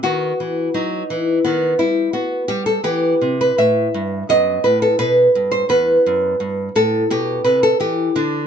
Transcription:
0, 0, Header, 1, 2, 480
1, 0, Start_track
1, 0, Key_signature, 1, "minor"
1, 0, Tempo, 705882
1, 32, Time_signature, 4, 2, 24, 8
1, 5756, End_track
2, 0, Start_track
2, 0, Title_t, "Nylon-string guitar"
2, 0, Program_c, 0, 24
2, 20, Note_on_c, 0, 51, 57
2, 23, Note_on_c, 0, 59, 38
2, 24, Note_on_c, 0, 66, 83
2, 217, Note_off_c, 0, 51, 0
2, 273, Note_on_c, 0, 52, 50
2, 462, Note_off_c, 0, 52, 0
2, 483, Note_off_c, 0, 66, 0
2, 505, Note_on_c, 0, 54, 52
2, 506, Note_on_c, 0, 63, 72
2, 696, Note_off_c, 0, 54, 0
2, 750, Note_on_c, 0, 52, 54
2, 938, Note_off_c, 0, 52, 0
2, 951, Note_off_c, 0, 59, 0
2, 963, Note_off_c, 0, 63, 0
2, 983, Note_on_c, 0, 59, 75
2, 991, Note_on_c, 0, 51, 55
2, 1177, Note_off_c, 0, 51, 0
2, 1211, Note_off_c, 0, 59, 0
2, 1217, Note_on_c, 0, 64, 74
2, 1225, Note_on_c, 0, 55, 49
2, 1413, Note_off_c, 0, 55, 0
2, 1447, Note_off_c, 0, 64, 0
2, 1450, Note_on_c, 0, 66, 72
2, 1454, Note_on_c, 0, 59, 55
2, 1647, Note_off_c, 0, 59, 0
2, 1683, Note_off_c, 0, 66, 0
2, 1688, Note_on_c, 0, 67, 91
2, 1695, Note_on_c, 0, 55, 57
2, 1806, Note_off_c, 0, 67, 0
2, 1809, Note_on_c, 0, 69, 72
2, 1889, Note_off_c, 0, 55, 0
2, 1929, Note_on_c, 0, 52, 64
2, 1930, Note_off_c, 0, 69, 0
2, 1932, Note_on_c, 0, 59, 40
2, 1933, Note_on_c, 0, 67, 89
2, 2132, Note_off_c, 0, 52, 0
2, 2186, Note_on_c, 0, 48, 53
2, 2292, Note_off_c, 0, 67, 0
2, 2318, Note_on_c, 0, 71, 77
2, 2386, Note_off_c, 0, 48, 0
2, 2434, Note_on_c, 0, 45, 54
2, 2435, Note_off_c, 0, 71, 0
2, 2437, Note_on_c, 0, 76, 86
2, 2630, Note_off_c, 0, 45, 0
2, 2682, Note_on_c, 0, 43, 53
2, 2873, Note_off_c, 0, 43, 0
2, 2888, Note_off_c, 0, 59, 0
2, 2901, Note_off_c, 0, 76, 0
2, 2917, Note_on_c, 0, 59, 44
2, 2922, Note_on_c, 0, 42, 59
2, 2922, Note_on_c, 0, 75, 93
2, 3113, Note_off_c, 0, 42, 0
2, 3150, Note_off_c, 0, 75, 0
2, 3155, Note_on_c, 0, 71, 76
2, 3165, Note_on_c, 0, 45, 56
2, 3275, Note_off_c, 0, 71, 0
2, 3278, Note_on_c, 0, 69, 81
2, 3354, Note_off_c, 0, 45, 0
2, 3390, Note_off_c, 0, 69, 0
2, 3392, Note_on_c, 0, 71, 93
2, 3393, Note_on_c, 0, 47, 64
2, 3585, Note_off_c, 0, 47, 0
2, 3640, Note_on_c, 0, 43, 59
2, 3737, Note_off_c, 0, 71, 0
2, 3750, Note_on_c, 0, 72, 75
2, 3829, Note_off_c, 0, 43, 0
2, 3845, Note_off_c, 0, 59, 0
2, 3869, Note_on_c, 0, 40, 63
2, 3871, Note_off_c, 0, 72, 0
2, 3871, Note_on_c, 0, 59, 45
2, 3873, Note_on_c, 0, 71, 93
2, 4062, Note_off_c, 0, 40, 0
2, 4124, Note_on_c, 0, 42, 55
2, 4310, Note_off_c, 0, 42, 0
2, 4352, Note_on_c, 0, 43, 59
2, 4543, Note_off_c, 0, 43, 0
2, 4562, Note_off_c, 0, 71, 0
2, 4594, Note_on_c, 0, 45, 57
2, 4597, Note_on_c, 0, 69, 87
2, 4783, Note_off_c, 0, 45, 0
2, 4821, Note_off_c, 0, 69, 0
2, 4831, Note_on_c, 0, 47, 63
2, 4835, Note_on_c, 0, 67, 94
2, 5020, Note_off_c, 0, 47, 0
2, 5059, Note_off_c, 0, 67, 0
2, 5062, Note_on_c, 0, 71, 83
2, 5067, Note_on_c, 0, 48, 55
2, 5183, Note_off_c, 0, 71, 0
2, 5189, Note_on_c, 0, 69, 84
2, 5258, Note_off_c, 0, 48, 0
2, 5302, Note_on_c, 0, 52, 56
2, 5304, Note_off_c, 0, 69, 0
2, 5307, Note_on_c, 0, 67, 86
2, 5499, Note_off_c, 0, 52, 0
2, 5538, Note_off_c, 0, 67, 0
2, 5546, Note_on_c, 0, 50, 57
2, 5547, Note_on_c, 0, 62, 83
2, 5743, Note_off_c, 0, 50, 0
2, 5756, Note_off_c, 0, 59, 0
2, 5756, Note_off_c, 0, 62, 0
2, 5756, End_track
0, 0, End_of_file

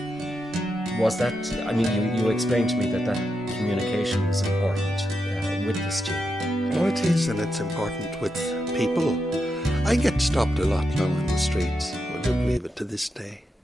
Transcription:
0, 0, Header, 1, 3, 480
1, 0, Start_track
1, 0, Tempo, 652174
1, 1344, Time_signature, 4, 2, 24, 8
1, 9252, End_track
2, 0, Start_track
2, 0, Title_t, "Steel-string acoustic guitar"
2, 0, Program_c, 0, 25
2, 0, Note_on_c, 0, 50, 73
2, 0, Note_on_c, 0, 62, 48
2, 0, Note_on_c, 0, 66, 59
2, 141, Note_off_c, 0, 62, 0
2, 144, Note_on_c, 0, 62, 51
2, 394, Note_on_c, 0, 54, 61
2, 628, Note_off_c, 0, 66, 0
2, 631, Note_on_c, 0, 66, 59
2, 872, Note_on_c, 0, 57, 53
2, 1103, Note_off_c, 0, 62, 0
2, 1106, Note_on_c, 0, 62, 55
2, 1352, Note_off_c, 0, 50, 0
2, 1355, Note_off_c, 0, 66, 0
2, 1355, Note_on_c, 0, 47, 73
2, 1358, Note_on_c, 0, 66, 60
2, 1401, Note_off_c, 0, 57, 0
2, 1596, Note_off_c, 0, 62, 0
2, 1599, Note_on_c, 0, 62, 51
2, 1823, Note_off_c, 0, 66, 0
2, 1832, Note_on_c, 0, 66, 56
2, 2067, Note_off_c, 0, 62, 0
2, 2070, Note_on_c, 0, 62, 52
2, 2311, Note_off_c, 0, 54, 0
2, 2314, Note_on_c, 0, 54, 61
2, 2549, Note_off_c, 0, 66, 0
2, 2557, Note_on_c, 0, 66, 59
2, 2793, Note_on_c, 0, 59, 52
2, 3026, Note_on_c, 0, 43, 73
2, 3031, Note_off_c, 0, 47, 0
2, 3083, Note_off_c, 0, 54, 0
2, 3084, Note_off_c, 0, 66, 0
2, 3256, Note_off_c, 0, 43, 0
2, 3265, Note_on_c, 0, 43, 73
2, 3270, Note_on_c, 0, 67, 59
2, 3504, Note_off_c, 0, 62, 0
2, 3507, Note_on_c, 0, 62, 54
2, 3749, Note_off_c, 0, 67, 0
2, 3751, Note_on_c, 0, 67, 63
2, 3980, Note_off_c, 0, 62, 0
2, 3989, Note_on_c, 0, 62, 54
2, 4228, Note_on_c, 0, 55, 59
2, 4467, Note_off_c, 0, 67, 0
2, 4470, Note_on_c, 0, 67, 57
2, 4708, Note_off_c, 0, 59, 0
2, 4711, Note_on_c, 0, 59, 52
2, 4936, Note_off_c, 0, 62, 0
2, 4945, Note_on_c, 0, 62, 53
2, 5176, Note_off_c, 0, 55, 0
2, 5179, Note_on_c, 0, 52, 72
2, 5183, Note_off_c, 0, 67, 0
2, 5185, Note_off_c, 0, 43, 0
2, 5186, Note_on_c, 0, 67, 57
2, 5238, Note_off_c, 0, 62, 0
2, 5424, Note_on_c, 0, 64, 51
2, 5656, Note_off_c, 0, 67, 0
2, 5665, Note_on_c, 0, 67, 59
2, 5887, Note_off_c, 0, 64, 0
2, 5896, Note_on_c, 0, 64, 51
2, 6142, Note_off_c, 0, 59, 0
2, 6145, Note_on_c, 0, 59, 60
2, 6372, Note_off_c, 0, 67, 0
2, 6381, Note_on_c, 0, 67, 57
2, 6613, Note_off_c, 0, 59, 0
2, 6622, Note_on_c, 0, 59, 50
2, 6852, Note_off_c, 0, 64, 0
2, 6861, Note_on_c, 0, 64, 52
2, 7100, Note_off_c, 0, 52, 0
2, 7101, Note_off_c, 0, 67, 0
2, 7101, Note_on_c, 0, 50, 68
2, 7108, Note_on_c, 0, 66, 59
2, 7155, Note_off_c, 0, 59, 0
2, 7155, Note_off_c, 0, 64, 0
2, 7345, Note_on_c, 0, 62, 52
2, 7579, Note_off_c, 0, 66, 0
2, 7582, Note_on_c, 0, 66, 59
2, 7819, Note_off_c, 0, 62, 0
2, 7822, Note_on_c, 0, 62, 50
2, 8068, Note_on_c, 0, 54, 58
2, 8300, Note_off_c, 0, 66, 0
2, 8302, Note_on_c, 0, 66, 59
2, 8540, Note_on_c, 0, 57, 54
2, 8775, Note_off_c, 0, 62, 0
2, 8778, Note_on_c, 0, 62, 53
2, 9004, Note_off_c, 0, 50, 0
2, 9007, Note_on_c, 0, 47, 74
2, 9008, Note_off_c, 0, 66, 0
2, 9011, Note_on_c, 0, 66, 60
2, 9071, Note_off_c, 0, 57, 0
2, 9251, Note_off_c, 0, 62, 0
2, 9252, Note_off_c, 0, 47, 0
2, 9252, Note_off_c, 0, 54, 0
2, 9252, Note_off_c, 0, 66, 0
2, 9252, End_track
3, 0, Start_track
3, 0, Title_t, "Fingered electric bass"
3, 0, Program_c, 1, 33
3, 7104, Note_on_c, 1, 38, 84
3, 7408, Note_off_c, 1, 38, 0
3, 7476, Note_on_c, 1, 36, 81
3, 7564, Note_off_c, 1, 36, 0
3, 7583, Note_on_c, 1, 38, 80
3, 7779, Note_off_c, 1, 38, 0
3, 7825, Note_on_c, 1, 38, 79
3, 8020, Note_off_c, 1, 38, 0
3, 8056, Note_on_c, 1, 50, 84
3, 8254, Note_off_c, 1, 50, 0
3, 8297, Note_on_c, 1, 38, 73
3, 8691, Note_off_c, 1, 38, 0
3, 9019, Note_on_c, 1, 35, 95
3, 9252, Note_off_c, 1, 35, 0
3, 9252, End_track
0, 0, End_of_file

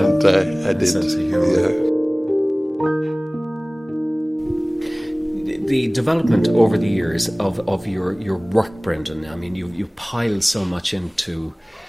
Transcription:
0, 0, Header, 1, 2, 480
1, 0, Start_track
1, 0, Key_signature, -2, "major"
1, 0, Tempo, 836820
1, 28, Time_signature, 3, 2, 24, 8
1, 508, Tempo, 907716
1, 988, Tempo, 996678
1, 1468, Tempo, 1113173
1, 2428, Tempo, 1202405
1, 4322, End_track
2, 0, Start_track
2, 0, Title_t, "Felt piano"
2, 0, Program_c, 0, 0
2, 0, Control_c, 0, 64, 127
2, 19, Note_on_c, 0, 74, 71
2, 27, Note_on_c, 0, 51, 53
2, 39, Control_c, 0, 64, 0
2, 148, Control_c, 0, 64, 127
2, 266, Note_on_c, 0, 58, 34
2, 514, Note_on_c, 0, 63, 43
2, 647, Note_off_c, 0, 58, 0
2, 738, Note_off_c, 0, 74, 0
2, 741, Note_on_c, 0, 72, 67
2, 746, Note_on_c, 0, 65, 31
2, 863, Note_off_c, 0, 72, 0
2, 871, Note_on_c, 0, 69, 52
2, 892, Note_off_c, 0, 63, 0
2, 988, Note_on_c, 0, 70, 53
2, 990, Note_off_c, 0, 65, 0
2, 991, Note_off_c, 0, 69, 0
2, 995, Note_on_c, 0, 63, 33
2, 1220, Note_on_c, 0, 67, 53
2, 1222, Note_off_c, 0, 70, 0
2, 1372, Note_off_c, 0, 63, 0
2, 1449, Note_off_c, 0, 51, 0
2, 1467, Note_off_c, 0, 67, 0
2, 1468, Note_on_c, 0, 70, 54
2, 1472, Note_on_c, 0, 51, 40
2, 1472, Note_on_c, 0, 82, 28
2, 1478, Control_c, 0, 64, 0
2, 1487, Note_on_c, 0, 87, 29
2, 1498, Note_on_c, 0, 91, 28
2, 1558, Control_c, 0, 64, 127
2, 1704, Note_on_c, 0, 58, 28
2, 1940, Note_on_c, 0, 63, 33
2, 2084, Note_off_c, 0, 58, 0
2, 2186, Note_on_c, 0, 65, 26
2, 2329, Note_off_c, 0, 63, 0
2, 2428, Note_off_c, 0, 70, 0
2, 2430, Note_on_c, 0, 63, 31
2, 2431, Note_off_c, 0, 65, 0
2, 2669, Note_on_c, 0, 67, 30
2, 2817, Note_off_c, 0, 63, 0
2, 2899, Note_off_c, 0, 51, 0
2, 2899, Note_off_c, 0, 82, 0
2, 2906, Note_off_c, 0, 87, 0
2, 2911, Note_off_c, 0, 91, 0
2, 2914, Note_off_c, 0, 67, 0
2, 2915, Note_on_c, 0, 46, 42
2, 2924, Control_c, 0, 64, 0
2, 2934, Note_on_c, 0, 53, 36
2, 2951, Note_on_c, 0, 62, 33
2, 2967, Note_on_c, 0, 65, 34
2, 2986, Note_on_c, 0, 69, 33
2, 3001, Note_on_c, 0, 74, 30
2, 3029, Control_c, 0, 64, 127
2, 4322, Note_off_c, 0, 46, 0
2, 4322, Note_off_c, 0, 53, 0
2, 4322, Note_off_c, 0, 62, 0
2, 4322, Note_off_c, 0, 65, 0
2, 4322, Note_off_c, 0, 69, 0
2, 4322, Note_off_c, 0, 74, 0
2, 4322, End_track
0, 0, End_of_file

